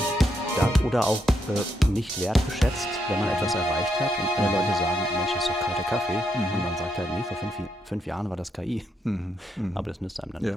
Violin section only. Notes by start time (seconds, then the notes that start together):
Already playing: G#4 D5 A#5
0.48 A#4 D#5 C6
2.62 F4 D#5 G#5